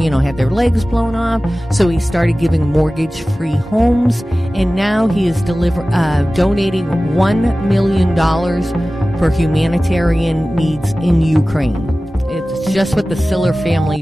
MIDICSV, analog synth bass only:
0, 0, Header, 1, 2, 480
1, 0, Start_track
1, 0, Tempo, 521739
1, 1570, Time_signature, 4, 2, 24, 8
1, 12845, End_track
2, 0, Start_track
2, 0, Title_t, "Analog synth bass"
2, 0, Program_c, 0, 38
2, 128, Note_on_c, 0, 37, 75
2, 255, Note_off_c, 0, 37, 0
2, 366, Note_on_c, 0, 46, 72
2, 494, Note_off_c, 0, 46, 0
2, 606, Note_on_c, 0, 41, 83
2, 798, Note_off_c, 0, 41, 0
2, 845, Note_on_c, 0, 34, 75
2, 974, Note_off_c, 0, 34, 0
2, 1324, Note_on_c, 0, 53, 70
2, 1453, Note_off_c, 0, 53, 0
2, 1566, Note_on_c, 0, 44, 83
2, 1694, Note_off_c, 0, 44, 0
2, 1806, Note_on_c, 0, 37, 73
2, 1934, Note_off_c, 0, 37, 0
2, 2045, Note_on_c, 0, 46, 72
2, 2174, Note_off_c, 0, 46, 0
2, 2284, Note_on_c, 0, 41, 73
2, 2477, Note_off_c, 0, 41, 0
2, 2525, Note_on_c, 0, 34, 77
2, 2654, Note_off_c, 0, 34, 0
2, 3007, Note_on_c, 0, 44, 67
2, 3084, Note_off_c, 0, 44, 0
2, 3247, Note_on_c, 0, 44, 72
2, 3324, Note_off_c, 0, 44, 0
2, 3488, Note_on_c, 0, 37, 77
2, 3615, Note_off_c, 0, 37, 0
2, 3727, Note_on_c, 0, 46, 74
2, 3855, Note_off_c, 0, 46, 0
2, 3966, Note_on_c, 0, 41, 76
2, 4158, Note_off_c, 0, 41, 0
2, 4205, Note_on_c, 0, 34, 71
2, 4334, Note_off_c, 0, 34, 0
2, 4689, Note_on_c, 0, 53, 75
2, 4816, Note_off_c, 0, 53, 0
2, 4928, Note_on_c, 0, 44, 70
2, 5055, Note_off_c, 0, 44, 0
2, 5166, Note_on_c, 0, 37, 76
2, 5295, Note_off_c, 0, 37, 0
2, 5408, Note_on_c, 0, 46, 78
2, 5535, Note_off_c, 0, 46, 0
2, 5646, Note_on_c, 0, 41, 73
2, 5837, Note_off_c, 0, 41, 0
2, 5888, Note_on_c, 0, 34, 72
2, 6016, Note_off_c, 0, 34, 0
2, 6369, Note_on_c, 0, 53, 81
2, 6496, Note_off_c, 0, 53, 0
2, 6608, Note_on_c, 0, 44, 71
2, 6735, Note_off_c, 0, 44, 0
2, 6846, Note_on_c, 0, 37, 68
2, 6975, Note_off_c, 0, 37, 0
2, 7087, Note_on_c, 0, 46, 73
2, 7215, Note_off_c, 0, 46, 0
2, 7325, Note_on_c, 0, 41, 82
2, 7517, Note_off_c, 0, 41, 0
2, 7566, Note_on_c, 0, 34, 76
2, 7694, Note_off_c, 0, 34, 0
2, 8046, Note_on_c, 0, 53, 73
2, 8174, Note_off_c, 0, 53, 0
2, 8290, Note_on_c, 0, 44, 78
2, 8416, Note_off_c, 0, 44, 0
2, 8526, Note_on_c, 0, 37, 73
2, 8655, Note_off_c, 0, 37, 0
2, 8770, Note_on_c, 0, 46, 68
2, 8896, Note_off_c, 0, 46, 0
2, 9007, Note_on_c, 0, 41, 71
2, 9198, Note_off_c, 0, 41, 0
2, 9247, Note_on_c, 0, 34, 78
2, 9375, Note_off_c, 0, 34, 0
2, 9729, Note_on_c, 0, 53, 75
2, 9856, Note_off_c, 0, 53, 0
2, 9965, Note_on_c, 0, 44, 73
2, 10094, Note_off_c, 0, 44, 0
2, 10206, Note_on_c, 0, 37, 79
2, 10334, Note_off_c, 0, 37, 0
2, 10446, Note_on_c, 0, 44, 100
2, 10637, Note_off_c, 0, 44, 0
2, 10690, Note_on_c, 0, 34, 65
2, 10880, Note_off_c, 0, 34, 0
2, 10932, Note_on_c, 0, 39, 72
2, 11007, Note_off_c, 0, 39, 0
2, 11168, Note_on_c, 0, 36, 81
2, 11295, Note_off_c, 0, 36, 0
2, 11652, Note_on_c, 0, 55, 71
2, 11777, Note_off_c, 0, 55, 0
2, 11890, Note_on_c, 0, 51, 73
2, 11966, Note_off_c, 0, 51, 0
2, 12127, Note_on_c, 0, 39, 79
2, 12255, Note_off_c, 0, 39, 0
2, 12369, Note_on_c, 0, 48, 73
2, 12496, Note_off_c, 0, 48, 0
2, 12606, Note_on_c, 0, 43, 69
2, 12797, Note_off_c, 0, 43, 0
2, 12845, End_track
0, 0, End_of_file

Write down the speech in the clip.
you know had their legs blown off so he started giving mortgage free homes and now he is deliver uh, donating one million dollars for humanitarian needs in ukraine it's just what the Siller family